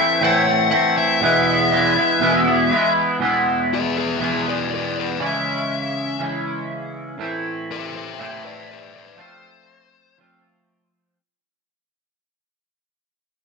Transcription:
Already playing: E3 A3 C4 E4 E5
0.21 A2 E3 A3 C4 E4 F#5
0.45 A3 C4 E4
0.70 E3 A3 C4 E4 F#5
0.97 E5
1.21 E2 B2 E3 G#3 B3 E4
1.71 E3 G#3 B3 E4
1.96 E3 G#3 B3 E4
2.20 E2 B2 E3 G#3 B3 E4
2.45 E3 G#3 B3 E4
2.71 E3 G#3 B3 E4
3.19 E2 B2 E3 G#3 B3 E4
3.74 G#4 E5
3.98 G#4 E5
4.19 E2 B2 E3 G#3 B3 E4
4.23 G#4 E5
4.48 B4 D5
4.74 B4 D5
4.99 B4 D5
5.19 C#3 E3 G#3 C#4 E4
5.26 E5
6.19 C#3 E3 G#3 C#4 E4
7.18 A2 E3 A3 C4 E4
7.71 C5 E5
7.95 C5 E5
8.18 A2 E3 A3 C4 E4 C5 E5
8.45 B4 D5
8.71 B4 D5
8.97 B4 D5
9.16 F3 A3 C4 F4
9.21 C5
10.18 F3 A3 C4 F4

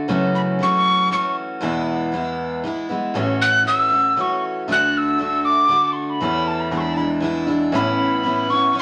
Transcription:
0.08 F#2 C#3 E3 A3 C#4 F#4
0.35 B5
0.59 E3 A3 C#4 F#4 C#6
1.10 E3 A3 C#4 F#4 C#6
1.61 E2 B2 E3 G#3 B3 E4
2.12 E3 G#3 B3 E4
2.64 E3 G#3 B3 E4
2.89 E3 G#3 B3 E4
3.14 A1 A2 E3 A3 C#4 F#4
3.42 F#6
3.64 E3 A3 C#4 E6
3.68 F#4
3.90 A3 C#4 F#4
4.16 E3 A3 C#4 F#4
4.21 C#6
4.68 D2 D3 A3 D4 F#4
4.72 F#6
4.98 E6
5.18 D3 A3 D4 F#4
5.45 D6
5.68 D3 A3 D4 F#4
5.93 C6 C#6
6.10 B5
6.20 E2 E3 A3 C#4 E4
6.48 A5
6.61 B5
6.71 E2 E3 G#3 D4 E4
6.77 B5 C#6
6.94 D4 E4 A5 B5
6.99 E3 G#3
7.20 E3 G#3 D4 E4
7.47 E3 G#3 D4 E4
7.72 A1 A2 E3 B3 C#4 E4 B5
8.23 E3 B3 C#4 E4
8.49 B3 C#4 E4 C#6
8.73 E3 B3 C#4
8.77 E4

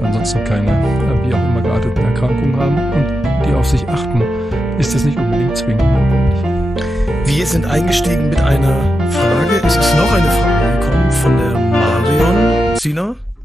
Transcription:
Already playing: G1
0.04 F3 F4 F5
0.20 F3 F4 F5
0.35 A#3 A#4 D5
0.67 C2 E3 E4 E5
0.83 G3 G4 A#4
0.99 G3 G4 A#4
1.16 F2
1.32 F3 F4 F5
1.64 A3 A4 C5
1.96 A#1 G3 A4 A#4
2.28 A#3 A4 A#4
2.44 G1
2.60 F3 F4 F5
2.77 F3 F4 F5
2.92 A#3 A#4 D5
3.24 C2 E3 E4 E5
3.40 G3 G4 A#4
3.55 G3 G4 A#4
3.72 F2
3.88 F3 F4 F5
4.20 A3 A4 C5
4.51 A#1 G3 A4 A#4
4.83 A#3 A4 A#4
4.99 G1
5.16 F3 F4 F5
5.32 F3 F4 F5
5.48 A#3 A#4 D5
5.78 C2 E3 E4 E5
5.95 G3 G4 A#4
6.11 G3 G4 A#4
6.27 F2
6.43 F3 F4 F5
6.75 A3 A4 C5
7.07 A#1 G3 A4 A#4
7.39 A#3 A4 A#4
7.55 G1
7.72 F3 F4 F5
7.88 F3 F4 F5
8.04 A#3 A#4 D5
8.35 C2 E3 E4 E5
8.51 G3 G4 A#4
8.66 G3 G4 A#4
8.84 F2
8.99 F3 F4 F5
9.14 C4 D4 F4
9.31 A3 A4 C5
9.49 F4 A4
9.63 A#1 F3 E4 F4 A#4 F5
9.79 D4
9.96 A#3 F4 A#4
10.11 G1
10.27 F3 C4 F4 F5
10.43 F3 F4 G4 A#4 F5
10.59 A#3 E4 G4 A#4 D5
10.77 D4 G4
10.91 C2 E3 E4 E5
11.23 G3 E4 G4 A#4
11.39 F2
11.55 F3 F4 F5
11.72 C4 D4 F4
11.87 A3 A4 C5
12.03 F4 A4
12.19 A#1 F3 E4 F4 A#4 F5
12.35 D4
12.51 A#3 F4 A#4
12.67 G1

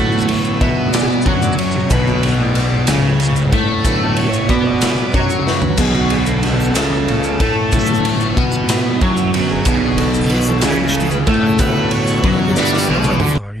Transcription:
Already playing: A2 D3 F#3 A3 B3 F#4
0.12 maracas
0.28 E4, ride
0.44 maracas
0.61 B2 B3 E5, kick, ride
0.92 D5, snare, ride, maracas
1.25 F#2 D3 F#3 B3 C#5, kick, ride
1.42 D5, maracas
1.58 C#5, ride
1.90 B1 B2 D3 F#3 B3 B4, kick, ride, maracas
2.07 maracas
2.23 C#5, ride
2.41 D5
2.55 ride
2.87 C#2 C#3 F#3 B3, snare, ride, maracas
3.20 ride
3.36 maracas
3.52 A2 A3, kick, ride
3.85 D3 F#3 B3 B4, kick, ride, maracas
4.17 C#5, ride
4.33 maracas
4.49 B2 B3 D5, kick, ride, maracas
4.81 snare, ride, maracas
4.98 maracas
5.13 F#2 F#3 C#5, kick, ride, maracas
5.30 maracas
5.47 B4, snare
5.62 floor tom, maracas
5.77 B1 B2 D3 F#3 B3 G#4, kick, crash, ride, maracas
5.94 F#4, maracas
6.10 G#4, ride
6.26 A4, maracas
6.43 ride
6.75 C#2 C#3, snare, ride, maracas
7.08 ride
7.23 maracas
7.40 A2 A3, kick, ride
7.71 D3 F#3 B3, kick, ride, maracas
7.88 maracas
8.05 ride
8.20 maracas
8.37 B2 B3, kick, ride
8.69 snare, ride, maracas
8.95 D#4
9.01 F#2 F#3 E4, kick, ride
9.17 maracas
9.34 D3 F#3 B3 F#4, ride
9.50 G#4
9.65 B1 B2 D3 F#3 B3, kick, ride, maracas
9.97 A4, ride
10.14 maracas
10.29 B4, ride
10.48 A4
10.61 C#2 C#3 G#4, snare, ride, maracas
10.94 A4, ride
11.11 B4, maracas
11.27 A2 A3 A4, kick, ride
11.59 A2 D3 A3 B3 F#4 B4, kick, ride, maracas
11.91 C#5, ride
12.07 maracas
12.22 F#2 F#3 B4, kick, ride
12.39 C#5
12.55 G2 G3 D5, snare, maracas
12.73 snare
12.86 B1 B2 D3 F#3 B3, maracas
13.04 mid tom, maracas
13.20 D2 D3, mid tom

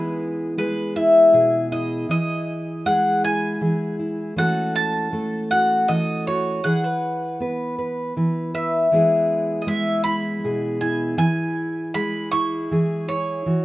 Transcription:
Already playing: E3 G#3 B3 E4 G#4 B4
0.58 G#3 G#4 B4
0.96 E4 E5
1.33 B2 G#4
1.72 E4 D#5
2.09 E3 E4 D#5
2.85 G#3 G#4 F#5
3.24 E4 G#5
3.61 E3 G#4
3.99 E4
4.36 E3 A3 C#4 F#4 A4 F#5
4.76 A5
5.13 A3 A4
5.51 F#4 F#5
5.88 E3 A4 D#5
6.27 F#4 C#5
6.64 E3 G#4 F#5
6.84 B4
7.40 B3 B4
7.79 B4
8.17 E3 B4
8.54 B4 E5
8.92 E3 G#3 B3 E4 G#4
9.62 D#5
9.67 G#3 G#4 E5
10.04 E4 B5
10.44 B2 G#4
10.81 E4 G#5
11.17 E3 E4 G#5
11.94 G#3 G#4 B5
12.32 E4 C#6
12.71 E3 G#4
13.08 E4 C#5
13.46 E3 F#4

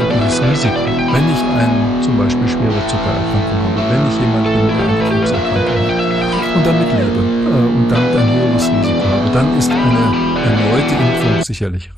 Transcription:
Already playing: E3
0.09 E2 B2 E3 D5
0.21 E5
0.32 B4
0.42 D5
0.54 E5
0.65 G5
0.76 D5
0.88 E5
0.99 G5
1.08 B5
1.15 E2 B2 E3
1.20 G#5
2.69 A2 E3 A3
3.77 A2 E3 A3
4.46 A4
4.69 E4
4.79 G4
4.89 A4
5.00 B4
5.11 G4
5.22 B4
5.31 A#2 F3 A#3 E5
5.45 E5
5.56 B4
5.67 E5
5.77 E5
5.89 G5
5.99 E5
6.11 E5
6.22 G5
6.33 B5
6.38 A#2 F3 A#3
6.43 E5
7.93 E2 B2 E3 B4
8.18 D5
8.62 E5
8.84 D5
8.99 E2 B2 E3
9.71 G5 B5
9.91 G5 B5
10.13 G5 B5
10.36 D5 F#5
10.54 E2 B2 E3 D5 F#5
10.78 D5 F#5
10.99 G4 E5
11.21 G4 E5

